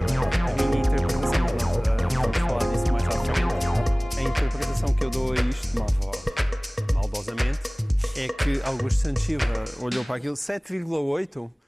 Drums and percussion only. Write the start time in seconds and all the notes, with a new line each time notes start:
0.08 open hi-hat, maracas
0.22 cross-stick, maracas
0.33 kick, cross-stick, clap, closed hi-hat, maracas
0.47 open hi-hat
0.58 clap, open hi-hat, maracas
0.72 cross-stick, closed hi-hat, mid tom, maracas
0.84 kick, closed hi-hat, maracas
0.98 closed hi-hat, maracas
1.09 cross-stick, open hi-hat, maracas
1.22 maracas
1.34 kick, clap, closed hi-hat, maracas
1.48 cross-stick, closed hi-hat, maracas
1.59 open hi-hat, maracas
1.73 closed hi-hat, maracas
1.85 kick, closed hi-hat, maracas
1.99 cross-stick, closed hi-hat, maracas
2.10 open hi-hat, maracas
2.23 cross-stick, maracas
2.35 kick, cross-stick, clap, closed hi-hat, maracas
2.49 closed hi-hat
2.60 open hi-hat, maracas
2.74 cross-stick, closed hi-hat, mid tom, maracas
2.86 kick, closed hi-hat, maracas
2.99 closed hi-hat, maracas
3.11 cross-stick, open hi-hat, maracas
3.25 maracas
3.35 kick, clap, closed hi-hat, maracas
3.50 cross-stick, closed hi-hat, maracas
3.61 open hi-hat, maracas
3.75 closed hi-hat, mid tom, maracas
3.86 kick, cross-stick, closed hi-hat, maracas
4.00 closed hi-hat, maracas
4.11 open hi-hat, maracas
4.26 cross-stick, maracas
4.36 kick, clap, closed hi-hat, maracas
4.51 open hi-hat
4.62 cross-stick, clap, open hi-hat, maracas
4.76 closed hi-hat, mid tom, maracas
4.87 kick, closed hi-hat, maracas
5.01 cross-stick, closed hi-hat, maracas
5.13 open hi-hat, maracas
5.27 maracas
5.37 kick, cross-stick, clap, closed hi-hat, maracas
5.52 closed hi-hat, maracas
5.63 open hi-hat, maracas
5.77 cross-stick, closed hi-hat, maracas
5.88 kick, closed hi-hat, maracas
6.02 closed hi-hat, maracas
6.13 cross-stick, open hi-hat, maracas
6.27 cross-stick, maracas
6.38 kick, clap, closed hi-hat, maracas
6.52 cross-stick, closed hi-hat
6.64 open hi-hat, maracas
6.78 cross-stick, closed hi-hat, mid tom, maracas
6.89 kick, cross-stick, closed hi-hat, maracas
7.03 closed hi-hat, maracas
7.14 open hi-hat, maracas
7.28 cross-stick, maracas
7.39 kick, clap, closed hi-hat, maracas
7.53 closed hi-hat, maracas
7.65 cross-stick, open hi-hat, maracas
7.79 closed hi-hat, mid tom, maracas
7.90 kick, closed hi-hat
8.04 cross-stick, closed hi-hat
8.15 open hi-hat
8.29 cross-stick, closed hi-hat
8.40 kick, cross-stick, clap, closed hi-hat
8.54 open hi-hat
8.65 clap, open hi-hat
8.79 cross-stick, closed hi-hat, mid tom
8.91 kick, closed hi-hat
9.05 closed hi-hat
9.16 kick, cross-stick, mid tom, open hi-hat
9.30 closed hi-hat
9.41 kick, clap, closed hi-hat
9.55 cross-stick, closed hi-hat
9.66 open hi-hat
9.80 closed hi-hat
9.92 snare, open hi-hat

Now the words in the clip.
A, a minha interpretação, mas nós uh, vamos falar disso mais à frente, a interpretação que eu dou a isto, mal, maldosamente, é que Augusto Santos Silva olhou para aquilo, 7,8?